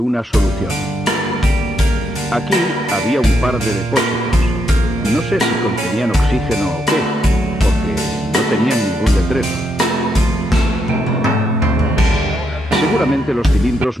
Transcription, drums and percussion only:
0.33 kick, closed hi-hat
0.70 closed hi-hat
1.06 cross-stick, closed hi-hat
1.43 kick, closed hi-hat
1.79 kick, closed hi-hat
2.15 closed hi-hat
2.51 cross-stick, closed hi-hat
2.88 closed hi-hat
3.24 kick, closed hi-hat
3.61 closed hi-hat
3.96 cross-stick, closed hi-hat
4.33 kick, closed hi-hat
4.68 kick, closed hi-hat
5.05 closed hi-hat
5.40 cross-stick, closed hi-hat
5.78 closed hi-hat
6.14 kick, closed hi-hat
6.51 closed hi-hat
6.87 cross-stick, closed hi-hat
7.24 kick, closed hi-hat
7.61 kick, closed hi-hat
7.97 closed hi-hat
8.34 cross-stick, closed hi-hat
8.71 closed hi-hat
9.06 kick, closed hi-hat
9.43 closed hi-hat
9.79 cross-stick, closed hi-hat
10.15 kick, closed hi-hat
10.52 kick, snare
10.88 high tom
11.06 high tom
11.24 mid tom
11.62 floor tom
11.79 floor tom
11.98 kick, crash
12.72 cross-stick, open hi-hat
13.45 kick, open hi-hat

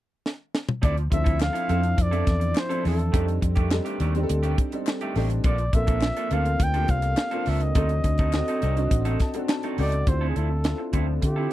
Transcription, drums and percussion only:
0.26 snare
0.55 snare
0.69 mid tom
0.83 kick, closed hi-hat
0.97 closed hi-hat
1.12 kick, closed hi-hat
1.26 kick, closed hi-hat
1.40 snare, clap
1.55 closed hi-hat
1.69 closed hi-hat
1.83 closed hi-hat
1.98 kick, closed hi-hat
2.13 closed hi-hat
2.27 kick, snare, closed hi-hat
2.41 closed hi-hat
2.55 snare, clap
2.71 closed hi-hat
2.85 snare, open hi-hat
2.99 closed hi-hat
3.14 kick, closed hi-hat
3.28 closed hi-hat
3.42 kick, closed hi-hat
3.56 kick, closed hi-hat
3.71 snare, clap
3.86 closed hi-hat
4.00 closed hi-hat
4.15 closed hi-hat
4.29 closed hi-hat
4.43 closed hi-hat
4.58 kick, closed hi-hat
4.72 closed hi-hat
4.87 snare, clap
5.01 closed hi-hat
5.16 snare, open hi-hat
5.30 closed hi-hat
5.44 kick, closed hi-hat
5.58 closed hi-hat
5.73 kick, closed hi-hat
5.87 kick, closed hi-hat
6.01 snare, clap
6.17 closed hi-hat
6.31 closed hi-hat
6.46 closed hi-hat
6.60 kick, closed hi-hat
6.74 closed hi-hat
6.88 kick, closed hi-hat
7.02 closed hi-hat
7.17 snare, clap
7.31 closed hi-hat
7.46 snare, open hi-hat
7.60 closed hi-hat
7.75 kick, closed hi-hat
7.89 closed hi-hat
8.04 kick, closed hi-hat
8.18 kick, closed hi-hat
8.33 snare, clap
8.48 closed hi-hat
8.62 closed hi-hat
8.77 closed hi-hat
8.91 kick, closed hi-hat
9.05 closed hi-hat
9.20 kick, snare, closed hi-hat
9.34 closed hi-hat
9.49 snare, clap
9.63 closed hi-hat
9.78 open hi-hat
9.92 closed hi-hat
10.07 kick, closed hi-hat
10.36 closed hi-hat
10.64 snare, closed hi-hat
10.93 kick, closed hi-hat
11.22 kick, closed hi-hat

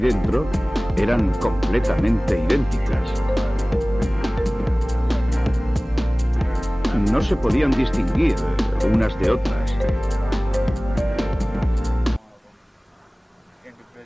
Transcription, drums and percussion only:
0.10 cabasa, shaker
0.24 kick, low bongo
0.32 shaker
0.54 kick, low bongo, cabasa, shaker
0.76 snare
0.90 kick
0.97 low bongo, cabasa, shaker
1.12 low bongo
1.19 kick
1.34 shaker
1.41 cabasa, shaker
1.63 snare
1.85 cabasa, shaker
1.99 kick, low bongo
2.07 shaker
2.28 kick, cabasa, shaker
2.50 snare
2.72 cabasa, shaker
2.86 cabasa
2.93 kick
3.08 shaker
3.15 cabasa, shaker
3.37 snare
3.59 cabasa, shaker
3.72 kick, low bongo
3.81 shaker
4.02 kick, low bongo, cabasa, shaker
4.24 snare
4.37 kick
4.46 low bongo, cabasa, shaker
4.60 low bongo
4.67 kick
4.81 shaker
4.89 cabasa, shaker
5.10 snare
5.32 cabasa, shaker
5.46 kick, low bongo
5.54 shaker
5.76 kick, cabasa, shaker
5.98 snare
6.19 cabasa, shaker
6.33 cabasa
6.41 kick
6.55 shaker
6.63 cabasa, shaker
6.85 snare
7.07 cabasa, shaker
7.20 kick, low bongo
7.28 shaker
7.43 cabasa
7.50 kick, low bongo, cabasa, shaker
7.72 snare
7.93 low bongo, cabasa, shaker
8.08 low bongo, shaker
8.15 kick
8.29 shaker
8.37 cabasa, shaker
8.59 snare
8.80 cabasa, shaker
8.94 kick, low bongo
9.02 shaker
9.24 kick, cabasa, shaker
9.45 snare
9.67 cabasa, shaker
9.81 cabasa
9.89 kick
10.03 shaker
10.11 cabasa, shaker
10.32 snare
10.54 cabasa, shaker
10.68 kick, low bongo
10.76 shaker
10.97 kick, low bongo, cabasa, shaker
11.19 snare
11.33 kick
11.40 low bongo, cabasa, shaker
11.55 low bongo
11.63 kick
11.77 shaker
11.85 cabasa, shaker
12.06 snare

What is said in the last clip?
dentro eran completamente idénticas. No se podían distinguir eh, unas de otras.